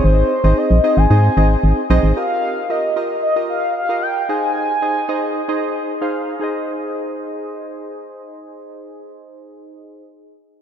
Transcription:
X:1
M:4/4
L:1/16
Q:1/4=113
K:Ab
V:1 name="Soft synth lead"
c4 e3 a6- a z2 | f4 e4 e2 f2 f2 g2 | a12 z4 | z16 |
z16 |]
V:2 name="Synth keys"
[CEAce]2 z [CEAce]2 z [CEAce]2 [CEAce]2 [CEAce]3 z [CEAce]2 | [FGBe]3 z [FGBe]2 [FGBe]2 z [FGBe]3 z [FGBe]2 z | [EAce]3 z [EAce]2 [EAce]2 z [EAce]3 z [EAcf]2 z | [EAce]16- |
[EAce]16 |]
V:3 name="FM bass" clef=bass
A,,,2 z A,,, z B,,, z A,,, A,,2 A,,,2 A,,, z B,,, A,,, | z16 | z16 | z16 |
z16 |]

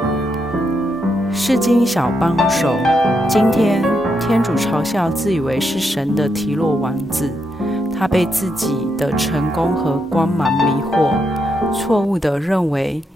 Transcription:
X:1
M:4/4
L:1/8
Q:"Swing" 1/4=120
K:Gm
V:1 name="Grand piano"
[FAd]6- [FAd] z | z [d=ea]2 [=Beg]2 [GBe]2 [F_A^c]- | [F_A^c]3 z4 z | z8 |
z8 | z a a [Bdg]4- [Bdg] |]
V:2 name="Grand piano"
[D,,D,]2 [F,CD=E] z G,,2 [G,A,=B,F] z | C,,2 [=E,=B,CD] z [G,,,=B,,]2 [E,B,CD] z | [B,,,B,,]2 [_A,B,_D] z E,,2 [G,DE] z | _A,,2 [_A,CF] z E,,2 [A,CF] z |
A,,,2 [A,CG] z D,,2 [^A,CD^F] z | G,,2 [A,B,FG] z D,,2 [A,B,FG] z |]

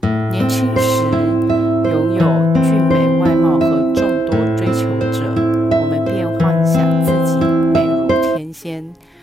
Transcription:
X:1
M:4/4
L:1/8
Q:1/4=57
K:Am
V:1 name="Nylon-string guitar"
(3A,, C c (3E e c (3E, C c (3E e c | (3A,, C c (3E e c (3E, C c (3E e c |]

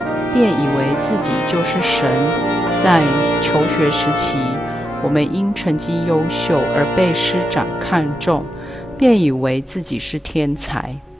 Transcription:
X:1
M:3/4
L:1/8
Q:1/4=94
K:Bb
V:1 name="Trumpet"
G3 F E A | B3 d B2 | A3 G F z | D6- |
D6 |]
V:2 name="Trombone"
E D3 C2 | B,2 D F D2 | E F2 z C z | D6- |
D6 |]
V:3 name="Trumpet"
E2 E D C2 | D2 D4 | D3 z C z | B6- |
B6 |]
V:4 name="French horn" clef=bass
F,2 E,4 | D,2 G, F, E, D, | F,2 F, E, F, z | F6- |
F6 |]
V:5 name="Tuba" clef=bass
B,,,6 | B,,,6- | B,,,4- B,,, z | B,,,6- |
B,,,6 |]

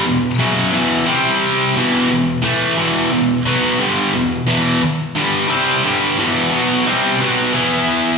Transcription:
X:1
M:4/4
L:1/8
Q:1/4=88
K:Em
V:1 name="Distorted electric guitar" clef=bass
[E,,B,,] [F,,^C,F,] [E,,B,,E,] [=C,G,C]2 [E,,B,,E,] [E,,B,,] [A,,E,A,] | [E,,B,,E,] [E,,B,,] [B,,F,B,] [G,,D,G,] [E,,B,,] [E,,B,,E,] z [G,,D,G,] | [C,G,C] [G,,D,G,] [E,,B,,E,] [B,,F,B,] [C,G,C] [B,,F,B,] [E,B,E]2 |]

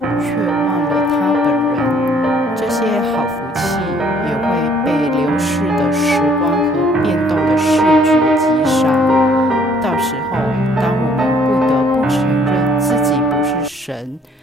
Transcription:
X:1
M:4/4
L:1/16
Q:1/4=70
K:Gm
V:1 name="Grand piano"
B,,,2 [Bdg]2 [Bdg]2 [Bdg]2 B,,,2 [Bdg]2 [Bdg]2 [Bdg]2 | E,,2 [Beg]2 [Beg]2 [Beg]2 F,,2 [_Ad_a]2 [Ada]2 [Ada]2 | G,,,2 [GBb]2 [GBb]2 [GBb]2 G,,,2 [GBb]2 [GBb]2 [GBb]2 | C,,2 [Aea]2 [Aea]2 [Aea]2 C,,2 [Ad^f]2 [Adf]2 [Adf]2 |]
V:2 name="French horn"
D8 C3 A, B,3 z | G, F, G, A, B,2 D C D6- D F | E8 C4 B,3 z | A, G, A, B, C4 D8 |]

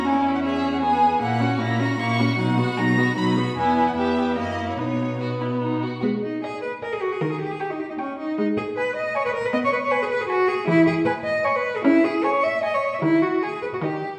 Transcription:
X:1
M:3/4
L:1/16
Q:1/4=153
K:B
V:1 name="Violin"
g3 f e3 f g4 | f4 a4 c'4 | f4 a4 b4 | g3 f e4 d3 c |
c4 B6 z2 | [K:G#m] z4 g4 g4 | z4 c'4 c'4 | z4 b4 b4 |
z4 b4 b4 | z4 b4 b4 | z4 c'4 c'4 | z4 b4 a4 |]
V:2 name="Cello"
E,,12 | A,,4 A,,4 A,,4 | B,,4 B,,4 B,,4 | E,,4 E,,4 F,,4 |
B,,8- B,,2 z2 | [K:G#m] B,2 D2 G2 B2 A G F G | A G =G ^G =G D G D C2 D2 | D2 G2 B2 d2 c B A B |
d c B c B G B G F2 G2 | E2 G2 B2 d2 c B2 G | E2 G2 c2 e2 d c2 e | E2 F2 G2 B F =G4 |]
V:3 name="Violin"
E4 G4 G4 | E2 F2 E2 F2 E2 F2 | D2 F2 D2 F2 D2 F2 | E2 E2 =G2 G2 E4 |
D4 F2 E2 D2 F2 | [K:G#m] z4 d4 d4 | z4 =g4 g4 | z4 g4 g4 |
z4 g4 g4 | z4 g4 g4 | z4 g4 g4 | z4 g4 d4 |]
V:4 name="Viola"
C8 B,4 | A,2 C2 A,2 C2 A,2 C2 | F,2 B,2 F,2 B,2 F,2 B,2 | B,4 B,4 A,4 |
B,4 B,6 z2 | [K:G#m] G,4 z8 | D,4 z8 | G,4 z8 |
B,4 z8 | E,4 z8 | C4 z8 | D,4 z4 D,4 |]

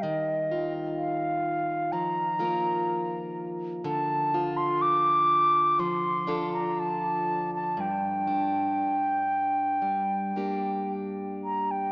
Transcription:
X:1
M:4/4
L:1/16
Q:1/4=61
K:Gm
V:1 name="Flute"
e3 z f4 b6 z2 | a3 c' d'4 c'3 b a3 a | g12 z2 b g |]
V:2 name="Steel-string acoustic guitar"
E,2 F6 F,2 [B,FB]6 | D,2 F6 F,2 [DFA]6 | G,,2 D6 G,2 [B,DG]6 |]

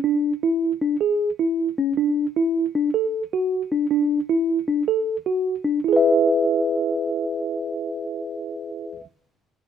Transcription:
X:1
M:5/4
L:1/8
Q:1/4=155
K:Emix
V:1 name="Tine electric piano"
D2 E2 D G2 E2 C | D2 E2 D A2 F2 D | D2 E2 D A2 F2 D | [EGBe]8- [EGBe]2- |
[EGBe]8- [EGBe]2 |]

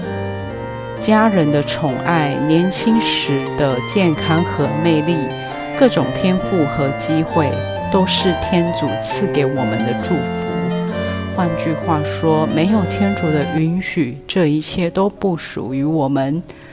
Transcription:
X:1
M:3/4
L:1/16
Q:1/4=66
K:Gm
V:1 name="Violin"
d2 c2 d3 e f g a g | b2 d' b c' d' c' b a3 g | f d e2 f3 g a g a b | g a b g a g f g f3 e |
d2 c2 d3 e f3 g |]
V:2 name="Flute"
B4 d4 c4 | B6 z2 c4 | d8 d4 | =e4 c4 A4 |
d6 z2 c4 |]
V:3 name="Harpsichord"
[B,DG]12 | [B,DG]8 [CEA]4 | [CDA]8 [B,DB]4 | [B,Cc]8 [A,Cc]4 |
[A,Dc]8 [B,Dd]4 |]
V:4 name="Harpsichord" clef=bass
G,,2 B,,2 A,,2 B,,2 C,2 D,2 | E,2 C,2 B,,2 G,,2 A,,2 C,2 | D,2 C,2 B,,2 A,,2 G,,2 F,,2 | =E,,2 A,,2 C,2 A,,2 F,,2 F,2 |
^F,,2 A,,2 G,,2 A,,2 G,,2 =F,,2 |]
V:5 name="Cello" clef=bass
G,,2 B,,2 A,,2 B,,2 C,2 D,2 | E,2 C,2 B,,2 G,,2 A,,2 C,2 | D,2 C,2 B,,2 A,,2 G,,2 F,,2 | =E,,2 A,,2 C,2 A,,2 F,,2 F,2 |
^F,,2 A,,2 G,,2 A,,2 G,,2 =F,,2 |]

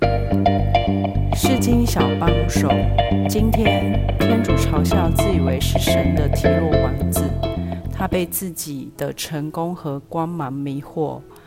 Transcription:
X:1
M:4/4
L:1/16
Q:"Swing 16ths" 1/4=108
K:Gdor
V:1 name="Clean electric guitar"
[FBdf] z2 [FBdf] z [FBdf] z4 [FBdf] z3 [FBdf] z | [FBdf] z2 [FBdf] z [FBdf] z4 [FBdf] z3 [FBdf] z | [EAce] z2 [EAce] z [EAce] z4 [EAce] z3 [EAce] z | [EAce] z2 [EAce] z [EAce] z4 [EAce] z3 [EAce] z |]
V:2 name="Fingered electric bass" clef=bass
G,,,2 G,, G,, G,,,2 G,,2 G,,,2 G,, G,, G,,,2 G,,2 | G,,,2 G,, G,, G,,,2 G,,2 G,,,2 G,, G,, G,,,2 G,,2 | F,,,2 F,, F,, F,,,2 F,,2 F,,,2 F,, F,, F,,,2 F,,2 | F,,,2 F,, F,, F,,,2 F,,2 F,,,2 F,, F,, F,,, F,, z F,, |]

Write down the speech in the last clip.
是经小帮手。今天天主嘲笑自以为是神的提洛王子，他被自己的成功和光芒迷惑，